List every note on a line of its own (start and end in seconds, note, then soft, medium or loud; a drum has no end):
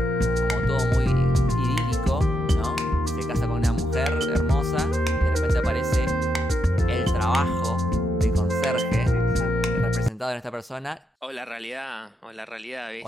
0.00 2.26 A#2 medium
0.00 2.21 F3 medium
0.00 3.13 C4 medium
0.00 1.06 F4 medium
0.00 1.07 A#4 loud
0.00 2.98 C5 medium
0.07 5.41 A#4 medium
0.20 0.59 A#1 medium
0.20 0.77 C4 medium
0.20 shaker medium
0.36 shaker soft
0.49 1.34 A#3 medium
0.49 finger snap medium
0.49 shaker soft
0.63 1.01 A#1 medium
0.78 1.92 C4 medium
0.78 shaker medium
0.92 kick medium
0.92 shaker soft
1.06 1.44 F1 medium
1.06 1.63 F4 medium
1.06 1.51 G4 medium
1.06 shaker soft
1.35 2.77 A#3 medium
1.35 kick medium
1.35 shaker medium
1.49 1.87 A#1 medium
1.49 1.92 F4 medium
1.49 shaker soft
1.63 4.16 F4 medium
1.63 shaker soft
1.78 finger snap medium
1.92 4.92 C4 medium
1.92 2.05 A4 medium
1.92 kick medium
1.92 shaker medium
2.06 2.44 D#2 loud
2.06 shaker soft
2.21 6.78 D#3 medium
2.21 4.49 D#3 medium
2.21 2.60 G4 medium
2.21 3.34 G4 medium
2.21 kick loud
2.21 shaker soft
2.42 7.69 G4 medium
2.49 2.87 D#2 medium
2.49 3.06 D#4 medium
2.49 kick medium
2.49 claves soft
2.49 shaker medium
2.63 5.41 A#3 medium
2.63 3.08 F4 medium
2.63 shaker soft
2.78 3.63 A#3 medium
2.78 finger snap medium
2.78 shaker soft
2.92 3.30 D#2 medium
3.06 4.21 D#4 medium
3.06 3.65 G4 medium
3.06 shaker medium
3.21 shaker soft
3.35 3.73 A#1 medium
3.35 3.91 G4 medium
3.35 shaker soft
3.63 6.85 A#3 medium
3.63 kick loud
3.63 shaker medium
3.78 4.16 D#2 medium
3.78 shaker soft
3.92 4.49 G4 medium
3.92 4.51 A#4 loud
3.92 shaker soft
4.06 finger snap medium
4.21 4.78 D#4 medium
4.21 claves medium
4.21 shaker medium
4.35 4.73 D#2 medium
4.35 shaker soft
4.49 6.83 D#3 medium
4.49 4.94 G4 medium
4.49 5.64 G4 medium
4.49 kick loud
4.49 shaker soft
4.63 10.08 C4 medium
4.78 5.16 D#2 medium
4.78 5.35 D#4 medium
4.78 shaker medium
4.93 5.37 C5 loud
4.93 shaker soft
5.07 5.93 C4 medium
5.07 finger snap medium
5.07 shaker soft
5.21 5.59 D#2 medium
5.35 6.49 D#4 medium
5.35 5.65 A#4 medium
5.35 shaker medium
5.48 10.08 C5 medium
5.48 kick loud
5.48 shaker soft
5.64 6.02 D#2 medium
5.64 6.21 G4 medium
5.64 6.06 C5 loud
5.64 shaker soft
5.92 7.06 C4 medium
5.92 kick loud
5.92 shaker medium
6.07 6.45 D#2 medium
6.07 6.51 C5 loud
6.07 shaker soft
6.21 8.57 G4 medium
6.21 shaker soft
6.35 finger snap medium
6.50 9.20 D#4 medium
6.50 6.78 A#4 medium
6.50 kick medium
6.50 shaker medium
6.64 7.02 F2 medium
6.64 shaker soft
6.78 9.12 F2 medium
6.78 10.08 F3 medium
6.78 7.92 F4 medium
6.78 7.05 A4 medium
6.78 kick loud
6.78 shaker soft
7.06 7.45 F2 medium
7.06 7.64 C4 medium
7.06 8.19 F4 medium
7.06 kick medium
7.06 claves medium
7.06 shaker medium
7.21 shaker soft
7.35 8.21 A3 medium
7.35 finger snap medium
7.35 shaker soft
7.49 7.88 F2 medium
7.49 9.07 A4 medium
7.64 8.78 C4 medium
7.64 shaker medium
7.79 shaker soft
7.92 8.30 D#2 medium
7.92 8.49 F4 medium
7.92 shaker soft
8.21 9.70 A3 medium
8.21 kick loud
8.21 shaker medium
8.35 8.73 F2 medium
8.35 shaker soft
8.49 9.07 F4 medium
8.49 9.03 C5 loud
8.49 shaker soft
8.64 finger snap medium
8.78 9.35 C4 medium
8.78 claves medium
8.78 shaker medium
8.92 9.30 A#1 loud
8.92 shaker soft
9.06 10.08 A#2 medium
9.06 10.08 F4 medium
9.06 10.08 A#4 loud
9.06 kick loud
9.06 shaker soft
9.27 10.08 A#4 medium
9.35 9.73 A#1 medium
9.35 9.92 C4 medium
9.35 shaker medium
9.64 10.08 A#3 medium
9.64 finger snap medium
9.64 shaker soft
9.77 10.08 A#1 medium
9.92 10.08 C4 medium
9.92 shaker medium